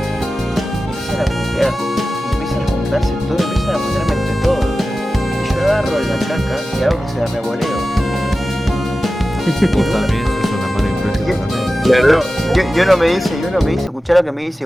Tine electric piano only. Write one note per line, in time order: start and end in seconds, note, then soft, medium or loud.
0.00 0.19 G#3 medium
0.00 0.20 C4 medium
0.00 0.21 G4 medium
0.00 0.23 A#4 loud
0.00 1.29 C5 medium
0.19 1.16 G#3 medium
0.19 1.16 C4 medium
0.19 1.17 G4 medium
0.19 1.17 A#4 medium
1.78 2.15 G#3 medium
1.78 2.15 C#4 medium
1.78 2.16 F4 medium
1.82 2.17 A#4 medium
2.31 2.80 G#3 medium
2.31 2.80 C#4 medium
2.31 2.81 F4 medium
2.31 2.82 A#4 medium
3.01 3.50 G#3 medium
3.01 3.51 C#4 medium
3.01 3.51 F4 medium
3.05 3.52 A#4 medium
3.72 3.97 G#3 medium
3.72 3.98 C#4 medium
3.72 3.98 F4 medium
3.72 3.99 C5 medium
4.08 4.44 G#3 medium
4.08 4.45 C4 medium
4.08 4.45 G4 medium
4.08 4.46 A#4 loud
4.60 4.97 G#3 medium
4.60 4.97 C4 medium
4.60 4.98 G4 medium
4.64 4.99 A#4 medium
5.13 5.62 G#3 medium
5.13 5.62 C4 medium
5.13 5.63 G4 medium
5.17 5.64 A#4 medium
5.83 6.80 G#3 medium
5.83 6.81 C4 medium
5.83 6.81 G4 medium
5.83 6.82 A#4 medium
7.42 7.79 G#3 medium
7.42 7.79 C#4 medium
7.42 7.80 F4 medium
7.42 7.81 A#4 medium
7.95 8.44 G#3 medium
7.95 8.45 C#4 medium
7.95 8.45 F4 medium
7.99 8.46 A#4 medium
8.66 9.15 G#3 medium
8.66 9.15 C#4 medium
8.66 9.16 F4 medium
8.66 9.16 A#4 medium
9.36 9.61 G#3 medium
9.36 9.62 C#4 medium
9.36 9.62 F4 medium
9.40 9.63 A#4 medium
9.72 10.08 G#3 medium
9.72 10.09 C4 medium
9.72 10.10 G4 medium
9.76 10.10 A#4 loud
10.24 10.61 G#3 medium
10.24 10.62 C4 medium
10.24 10.62 G4 medium
10.28 10.63 A#4 medium
10.77 11.26 G#3 medium
10.77 11.26 C4 medium
10.77 11.27 G4 medium
10.77 11.28 A#4 medium
11.48 12.44 G#3 medium
11.48 12.45 C4 medium
11.48 12.46 G4 medium
11.48 11.57 B4 medium
11.58 12.49 C5 medium
13.06 13.43 G#3 medium
13.06 13.44 C#4 medium
13.06 13.45 F4 medium
13.11 13.45 A#4 medium
13.60 13.87 G#3 medium
13.60 13.87 C#4 medium
13.60 13.87 F4 medium
13.60 13.87 G#4 loud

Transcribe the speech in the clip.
Y empiezan a putear. Y empiezan a juntarse todo y empiezan a putearme entre todos. Y yo agarro la caca y hago que se la revoleo. Ah, Y vos también sos una mala influencia Yo- para los nenes. claro. No, yo, yo no me dice, y uno me dice, escuchá lo que me dice